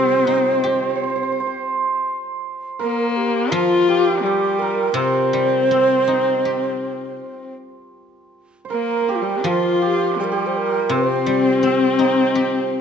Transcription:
Already playing: guzheng C3 G3 C4, horsehead fiddle C4, hammered dulcimer F4 G4 A#4, xiao C5
0.05 hammered dulcimer C5
0.11 hammered dulcimer C5
0.20 hammered dulcimer C5
0.25 guzheng D#4, hammered dulcimer C5
0.31 hammered dulcimer C5
0.38 hammered dulcimer C5
0.46 hammered dulcimer C5
0.53 hammered dulcimer C5
0.60 guzheng G4, hammered dulcimer C5
0.66 hammered dulcimer C5
0.74 hammered dulcimer C5
0.83 hammered dulcimer C5
0.90 hammered dulcimer C5
0.96 hammered dulcimer C5
1.04 hammered dulcimer C5
1.10 hammered dulcimer C5
1.16 hammered dulcimer C5
1.23 hammered dulcimer C5
1.32 hammered dulcimer C5
1.40 hammered dulcimer C5
1.47 hammered dulcimer C5
2.79 horsehead fiddle A#3, hammered dulcimer A#4, xiao A#4
3.12 xiao A#4
3.17 xiao G4
3.51 guzheng F3, hammered dulcimer F4, horsehead fiddle F4, xiao F4
3.88 xiao G4, hammered dulcimer G4
4.23 horsehead fiddle G3, xiao G4, hammered dulcimer G4
4.59 xiao A#4, hammered dulcimer A#4
4.94 guzheng C3, horsehead fiddle C4, xiao C5, hammered dulcimer C5
5.33 guzheng G3
5.71 guzheng C4
6.08 guzheng D#4
6.45 guzheng G4
8.65 hammered dulcimer C5
8.70 horsehead fiddle A#3, hammered dulcimer A#4, xiao A#4
9.01 hammered dulcimer A#4
9.09 hammered dulcimer G4, xiao G4
9.15 xiao F4
9.22 horsehead fiddle G3, xiao G4
9.42 guzheng F3, horsehead fiddle F4, hammered dulcimer F4
9.48 xiao F4
9.82 hammered dulcimer G4, xiao G4
10.18 horsehead fiddle G3, hammered dulcimer G4, xiao G4
10.24 xiao A#4
10.32 hammered dulcimer G4, xiao G4
10.47 xiao C5
10.57 xiao A#4
10.89 guzheng C3, horsehead fiddle C4, hammered dulcimer C5
10.94 xiao C5
11.26 guzheng G3
11.63 guzheng C4
11.99 guzheng D#4
12.35 guzheng G4

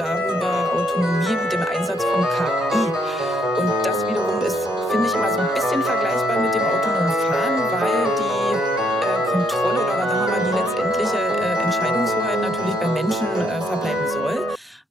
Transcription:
Already playing: bassoon E2, harpsichord E2
0.05 oboe E5, harpsichord E5
0.17 harpsichord G#4
0.29 oboe D#5, harpsichord E5
0.41 harpsichord G#4, oboe C#5
0.53 harpsichord B3
0.66 harpsichord G#4
0.78 harpsichord E5
0.91 harpsichord G#4
1.02 harpsichord F#4, oboe B4
1.14 harpsichord G#4
1.26 oboe A4, harpsichord E5
1.38 harpsichord F#5
1.50 harpsichord E5
1.62 harpsichord G#4
1.74 oboe G#4, harpsichord E5
1.86 harpsichord G#4
1.98 harpsichord A#2, bassoon A#2, oboe C#5
2.10 harpsichord E4
2.21 harpsichord B2 F#4, bassoon B2, oboe D#5
2.34 harpsichord E4
2.46 harpsichord C#3 D#4, bassoon C#3, oboe E5
2.58 harpsichord E4, oboe D#5
2.70 harpsichord E3 F#4, bassoon E3, oboe C#5
2.82 harpsichord G#4
2.94 harpsichord D#3 F#4, bassoon D#3, oboe D#5
3.06 harpsichord E4
3.19 harpsichord C#3 F#4, bassoon C#3
3.31 harpsichord E4
3.42 harpsichord B2, bassoon B2
3.55 harpsichord D#4
3.67 harpsichord A2 B4, bassoon A2
3.80 harpsichord D#4
3.92 harpsichord G#2 C#4, bassoon G#2
4.05 harpsichord D#4
4.16 bassoon F#2, harpsichord F#2 B4
4.29 harpsichord C#5
4.41 bassoon E2, harpsichord E2 B4
4.53 harpsichord D#4
4.65 harpsichord F#2 B4, bassoon F#2
4.77 harpsichord D#4
4.89 bassoon G#2, harpsichord G#2, oboe D5
5.02 harpsichord D4
5.13 bassoon A2, harpsichord A2 B4, oboe E5
5.26 harpsichord D4
5.37 bassoon C#3, harpsichord C#3 C#4, oboe F#5
5.49 harpsichord D4, oboe E5
5.61 harpsichord B2 B4, bassoon B2, oboe D5
5.73 harpsichord C#5
5.85 harpsichord C#3 B4, bassoon C#3, oboe E5
5.98 harpsichord D4
6.10 harpsichord B2 B4, bassoon B2
6.22 harpsichord D4
6.34 harpsichord A2, bassoon A2
6.47 harpsichord C#4
6.59 harpsichord C#3 A4, bassoon C#3
6.71 harpsichord C#4
6.83 harpsichord D#3 B3, bassoon D#3
6.95 harpsichord C#4
7.08 harpsichord E3 A4, bassoon E3
7.21 harpsichord B4
7.33 bassoon C#3, harpsichord C#3 A4
7.45 harpsichord C#4
7.57 bassoon B2, harpsichord B2 A4
7.69 harpsichord C#4
7.80 bassoon A2, harpsichord A2, oboe D#5
7.93 harpsichord C#4
8.05 bassoon C#3, harpsichord C#3 A4, oboe C#5
8.17 harpsichord C#4
8.29 bassoon B2, harpsichord B2 B3
8.41 harpsichord C#4
8.53 bassoon C#3, harpsichord C#3 A4, oboe B4
8.65 harpsichord B4
8.77 harpsichord A2 A4, bassoon A2, oboe C#5
8.90 harpsichord C#4
9.02 bassoon B2, harpsichord B2 A4, oboe D#5
9.14 harpsichord C#4, oboe E5
9.27 bassoon A#2, harpsichord A#2, oboe D#5
9.40 harpsichord C#4
9.52 bassoon B2, harpsichord B2 G4, oboe C#5
9.65 harpsichord C#4
9.77 bassoon C#3, harpsichord C#3 B3, oboe D#5
9.90 harpsichord C#4, oboe E5
10.02 bassoon B2, harpsichord B2, oboe F#5
10.15 harpsichord B3
10.27 bassoon G#2, harpsichord G#2 A4, oboe B4
10.40 harpsichord B3
10.52 harpsichord F#2 A3, bassoon F#2, oboe C#5
10.65 harpsichord B3, oboe D#5
10.77 harpsichord E2, bassoon E2, oboe E5
10.91 harpsichord E4
11.03 harpsichord F#2 B4, bassoon F#2
11.17 harpsichord E4
11.29 harpsichord G#2 D#4, bassoon G#2
11.42 harpsichord E4
11.55 harpsichord A2 B4, bassoon A2
11.68 harpsichord C#5
11.81 harpsichord B2 B4, bassoon B2
11.93 harpsichord E4
12.07 harpsichord A2 B4, bassoon A2
12.20 harpsichord E4
12.32 bassoon G#2, harpsichord G#2 G#3
12.46 harpsichord E4
12.58 bassoon A2, harpsichord A2 B4
12.72 harpsichord E4
12.84 bassoon B2, harpsichord B2 D#4
12.97 harpsichord E4
13.09 harpsichord A2 B4, bassoon A2
13.22 harpsichord C#5
13.35 bassoon G#2, harpsichord G#2 B4
13.48 harpsichord E4
13.61 bassoon F#2, harpsichord F#2 B4
13.73 harpsichord E4
13.81 harpsichord G#3 B3 E4
13.86 harpsichord E2, bassoon E2, oboe B4
14.11 oboe C#5
14.36 oboe D#5
14.49 oboe C#5

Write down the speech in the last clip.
darüber Autonomie mit dem Einsatz von KI. Und das wiederum ist, finde ich, immer so ein bisschen vergleichbar mit dem autonomen Fahren, weil die Kontrolle oder sagen wir mal die letztendliche äh, Entscheidungshoheit natürlich bei Menschen äh, verbleiben soll.